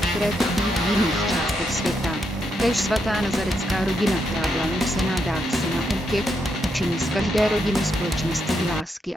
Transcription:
<<
  \new Staff \with { instrumentName = "Distorted electric guitar" } { \clef bass \time 4/4 \key c \minor \tempo 4 = 163 f16 f,16 f,16 f,16 f,16 f,16 bes,8 aes,16 bes,16 f,8 aes,8 f,16 ees,16 | <c, g, c>8 <c, g,>16 <c, g,>16 <c, g,>8 <c, g,>16 <c, g,>16 <c, g,>8 <c, g,>16 <c, g,>16 <c, g,>16 <c, g,>16 <c, g,>16 <c, g,>16 | <c, g,>8 <c, g,>16 <c, g,>16 <c, g,>8 <c, g,>16 <c, g,>16 <c, g,>8 <c, g,>16 <c, g,>16 <c, g,>16 <c, g,>16 <c, g,>16 <c, g,>16 | <f, c f>8 <f, c>16 <f, c>16 <f, c>8 <f, c>16 <f, c>16 <f, c>8 <f, c>16 <f, c>16 <f, c>16 <f, c>16 <f, c>16 <f, c>16 |
<f, c>8 <f, c>16 <f, c>16 <f, c>8 <f, c>16 <f, c>16 <f, c>8 <f, c>16 <f, c>16 <f, c>16 <f, c>16 <f, c>16 <f, c>16 | <aes, ees aes>8 <aes, ees>16 <aes, ees>16 <aes, ees>8 <aes, ees>16 <aes, ees>16 <aes, ees>8 <aes, ees>16 <aes, ees>16 <aes, ees>16 <aes, ees>16 <aes, ees>16 <aes, ees>16 | }
  \new Staff \with { instrumentName = "Distorted electric guitar" } { \clef bass \time 4/4 \key c \minor f16 f,16 f,16 f,16 f,16 f,16 bes,8 aes,16 bes,16 f,8 aes,8 f,16 ees,16 | <c, g, c>8 <c, g,>16 <c, g,>16 <c, g,>8 <c, g,>16 <c, g,>16 <c, g,>8 <c, g,>16 <c, g,>16 <c, g,>16 <c, g,>16 <c, g,>16 <c, g,>16 | <c, g,>8 <c, g,>16 <c, g,>16 <c, g,>8 <c, g,>16 <c, g,>16 <c, g,>8 <c, g,>16 <c, g,>16 <c, g,>16 <c, g,>16 <c, g,>16 <c, g,>16 | <f, c f>8 <f, c>16 <f, c>16 <f, c>8 <f, c>16 <f, c>16 <f, c>8 <f, c>16 <f, c>16 <f, c>16 <f, c>16 <f, c>16 <f, c>16 |
<f, c>8 <f, c>16 <f, c>16 <f, c>8 <f, c>16 <f, c>16 <f, c>8 <f, c>16 <f, c>16 <f, c>16 <f, c>16 <f, c>16 <f, c>16 | <aes, ees aes>8 <aes, ees>16 <aes, ees>16 <aes, ees>8 <aes, ees>16 <aes, ees>16 <aes, ees>8 <aes, ees>16 <aes, ees>16 <aes, ees>16 <aes, ees>16 <aes, ees>16 <aes, ees>16 | }
  \new Staff \with { instrumentName = "Distorted electric guitar" } { \clef bass \time 4/4 \key c \minor f16 f,16 f,16 f,16 f,16 f,16 bes,8 aes,16 bes,16 f,8 aes,8 f,16 ees,16 | r1 | r1 | r1 |
r1 | r1 | }
  \new Staff \with { instrumentName = "Fingered electric bass" } { \clef bass \time 4/4 \key c \minor f,16 f,,16 f,,16 f,,16 f,,16 f,,16 bes,,8 aes,,16 bes,,16 f,,8 aes,,8 f,,16 ees,,16 | c,,8 c,,8 c,,4 g,,4 bes,,8 c,,8 | c,,8 c,,8 c,,4 g,,4 bes,,8 e,,8 | f,,8 f,,8 f,,4 c,,4 ees,8 f,,8 |
f,,8 f,,8 f,,4 c,,4 ees,8 f,,8 | aes,,8 aes,,8 aes,,4 ees,,4 f,8 aes,,8 | }
  \new DrumStaff \with { instrumentName = "Drums" } \drummode { \time 4/4 <hho bd>8 hho8 <hho sn>8 <hho bd>8 <hho bd>8 hho8 tommh8 sn8 | <cymc bd>8 hho8 <hho sn>8 <hho bd>8 <hho bd>8 hho8 <hho sn>8 hho8 | <hho bd>8 hho8 <hho sn>8 <hho bd>8 <hho bd>8 hho8 <hho sn>8 hho8 | <hho bd>8 hho8 <hho sn>8 <hho bd>8 <hho bd>8 hho8 <hho sn>8 hho8 |
<hho bd>8 hho8 <hho sn>8 <hho bd>8 <hho bd>8 hho8 sn8 tomfh8 | <hho bd>8 hho8 <hho sn>8 <hho bd>8 <hho bd>8 hho8 <hho sn>8 hho8 | }
>>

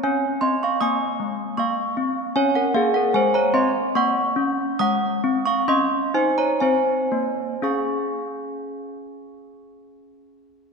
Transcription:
\new Staff \with { instrumentName = "Handbells" } { \time 3/4 \key des \major \tempo 4 = 70 << { <des'' aes''>8 <ees'' c'''>16 <f'' des'''>16 <aes'' ees'''>4 <f'' des'''>4 | <des'' aes''>16 <bes' ges''>16 <aes' f''>16 <bes' ges''>16 <c'' aes''>16 <des'' bes''>16 <ees'' c'''>8 <ges'' des'''>4 | <ges'' ees'''>8. <f'' des'''>16 <ees'' c'''>8 <c'' aes''>16 <des'' bes''>16 <c'' aes''>4 | <des' aes' f'' aes'' des'''>2. | } \\ { des'8 c'8 bes8 aes8 bes8 c'8 | des'8 bes8 aes8 c'8 bes8 des'8 | aes8 c'8 des'8 ees'8 c'8 bes8 | r2. | } >> }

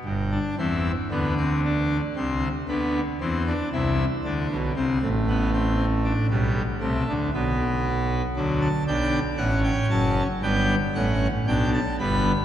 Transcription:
<<
  \new Staff \with { instrumentName = "Pipe organ" } { \time 4/4 \key g \major \tempo 4 = 58 << { r1 | r1 | r16 a''16 g''8 fis''16 g''16 a''8 g''8 fis''8 g''16 a''16 b''8 | } \\ { r16 d'16 c'8 b16 c'16 d'8 c'8 b8 c'16 d'16 e'8 | d'8 c'8 b16 c'8 d'16 g8 a8 b4 | fis8 d'8 cis'4 b8 cis'8 d'8 b8 | } >> }
  \new Staff \with { instrumentName = "Pipe organ" } { \clef bass \time 4/4 \key g \major <g,, g,>8 <e, e>8 <d, d>4 <c, c>8 <d, d>8 <e, e>8 <c, c>8 | <d, d>16 <b,, b,>16 <c, c>16 <a,, a,>4~ <a,, a,>16 <b,, b,>8 <c, c>16 <d, d>16 <b,, b,>4 | <d, d>8 <b,, b,>8 <a,, a,>8 <fis,, fis,>8 <g,, g,>8 <a,, a,>8 <b,, b,>8 <g,, g,>8 | }
>>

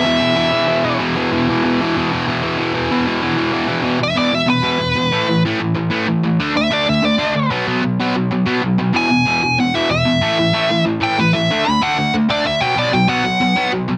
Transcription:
<<
  \new Staff \with { instrumentName = "Lead electric guitar" } { \time 4/4 \key b \dorian \tempo 4 = 189 e''2. r4 | r1 | r1 | r8 e''8 d''8 e''8 b'2~ |
b'4 r2. | r8 e''8 d''8 e''8 d''4. r8 | r1 | gis''2 fis''8 e''8 e''4~ |
e''2 r8 g''8 b'8 e''8~ | e''8 b''8 fis''4 r8 d''8 e''8 g''8 | d''8 g''8 fis''2 r4 | }
  \new Staff \with { instrumentName = "Distorted electric guitar" } { \clef bass \time 4/4 \key b \dorian <e, b, e>8 <e, b, e>8 <e, b, e>8 <e, b, e>8 <e, b, e>8 <e, b, e>8 <e, b, e>8 <e, b, e>8 | <e, b, e>8 <e, b, e>8 <e, b, e>8 <e, b, e>8 <e, b, e>8 <e, b, e>8 <e, b, e>8 <e, b, e>8 | <e, b, e>8 <e, b, e>8 <e, b, e>8 <e, b, e>8 <e, b, e>8 <e, b, e>8 <e, b, e>8 <e, b, e>8 | <e, b, e>8 <e, b,>8 <e, b, e>8 <e, b,>8 <e, b,>8 <e, b, e>8 <e, b,>8 <e, b,>8 |
<a, e a>8 <a, e>8 <a, e a>8 <a, e>8 <a, e>8 <a, e a>8 <a, e>8 <a, e>8 | <d a d'>8 <d a>8 <d a d'>8 <d a>8 <d a>8 <d a d'>8 <d a>8 <b, fis b>8 | <b, fis b>8 <b, fis>8 <b, fis b>8 <b, fis>8 <b, fis>8 <b, fis b>8 <b, fis>8 <b, fis>8 | <e, b, e>8 <e, b,>8 <e, b, e>8 <e, b,>8 <e, b,>8 <e, b, e>8 <e, b,>8 <e, b,>8 |
<a, e a>8 <a, e>8 <a, e a>8 <a, e>8 <a, e>8 <a, e a>8 <a, e>8 <a, e>8 | <d a d'>8 <d a>8 <d a d'>8 <d a>8 <d a>8 <d a d'>8 <d a>8 <b, fis b>8 | <b, fis b>8 <b, fis>8 <b, fis b>8 <b, fis>8 <b, fis>8 <b, fis b>8 <b, fis>8 <b, fis>8 | }
>>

